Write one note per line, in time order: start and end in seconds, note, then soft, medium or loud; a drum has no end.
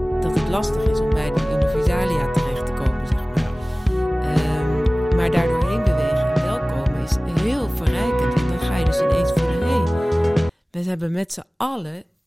0.00 1.85 C#3 medium
0.00 1.85 A3 medium
0.00 0.38 F#4 medium
0.00 3.83 F#4 medium
0.12 0.29 E1 loud
0.36 0.54 E1 loud
0.36 0.75 G#4 loud
0.36 snare loud
0.62 0.79 E1 loud
0.74 1.26 A4 loud
0.86 1.04 E1 loud
0.86 kick medium
1.12 1.29 E1 medium
1.12 kick medium
1.24 1.38 B4 loud
1.37 1.54 E1 loud
1.37 1.76 C#5 loud
1.37 snare loud
1.62 1.79 E1 loud
1.62 kick medium
1.74 1.86 A4 loud
1.87 2.04 E1 loud
1.87 3.85 B2 medium
1.87 3.85 G#3 medium
1.87 3.33 B4 loud
1.87 kick loud
2.11 2.29 E1 loud
2.36 2.54 E1 medium
2.36 snare loud
2.62 2.79 E1 medium
2.86 3.04 E1 loud
2.86 kick medium
3.12 3.29 E1 loud
3.12 kick medium
3.37 3.54 E1 loud
3.37 snare loud
3.62 3.79 E1 medium
3.87 4.04 B1 loud
3.87 7.83 D#3 medium
3.87 5.85 B3 medium
3.87 7.83 F#4 medium
3.87 4.38 F#4 loud
3.87 kick loud
4.12 4.29 B1 loud
4.36 4.54 B1 loud
4.36 4.75 G#4 medium
4.36 snare loud
4.62 4.79 B1 medium
4.74 5.36 A4 loud
4.86 5.04 B1 loud
4.86 kick medium
5.12 5.29 B1 medium
5.12 kick medium
5.36 5.54 B1 loud
5.36 5.63 B4 loud
5.36 snare loud
5.61 5.79 B1 medium
5.61 7.36 D#5 loud
5.61 kick medium
5.87 6.04 B1 loud
5.87 7.85 C#4 medium
5.87 kick loud
6.12 6.29 B1 medium
6.36 6.54 B1 loud
6.36 snare loud
6.62 6.79 B1 loud
6.86 7.04 B1 loud
6.86 kick medium
7.12 7.29 B1 loud
7.12 kick medium
7.36 7.54 B1 loud
7.36 snare loud
7.62 7.79 B1 medium
7.86 8.04 B1 loud
7.86 9.60 C#3 medium
7.86 8.11 B3 medium
7.86 9.60 B3 medium
7.86 8.11 C#4 medium
7.86 8.11 F#4 medium
7.86 9.60 F#4 medium
7.86 8.11 B4 medium
7.86 8.57 B4 loud
7.86 kick loud
7.86 crash medium
8.12 8.29 B1 loud
8.24 8.49 B3 medium
8.24 8.49 C#4 medium
8.24 8.49 F#4 medium
8.24 8.49 B4 medium
8.36 8.54 B1 loud
8.36 snare loud
8.61 8.88 B1 loud
8.61 8.86 B3 medium
8.61 8.86 C#4 medium
8.61 8.86 F#4 medium
8.61 8.86 B4 loud
8.86 9.33 C#5 loud
8.86 kick medium
8.99 9.32 B3 medium
8.99 9.32 C#4 medium
8.99 9.32 F#4 medium
8.99 9.32 B4 medium
9.12 9.29 B1 loud
9.12 kick medium
9.36 9.54 B1 loud
9.36 9.60 B4 loud
9.36 snare loud
9.49 9.60 B3 medium
9.49 9.62 C#4 medium
9.49 9.62 F#4 medium
9.49 9.60 B4 medium
9.61 9.97 E2 medium
9.61 10.49 B2 medium
9.61 10.49 G#3 medium
9.61 10.12 B3 medium
9.61 10.12 E4 medium
9.61 10.49 E4 medium
9.61 10.12 G#4 medium
9.61 9.85 B4 loud
9.61 10.12 B4 medium
9.86 10.49 G#4 medium
9.86 closed hi-hat medium
10.12 10.29 E2 medium
10.12 closed hi-hat medium
10.24 10.49 B3 medium
10.24 10.49 E4 medium
10.24 10.49 G#4 medium
10.24 10.49 B4 medium
10.24 closed hi-hat medium
10.36 10.49 E2 medium
10.36 snare loud
10.36 closed hi-hat medium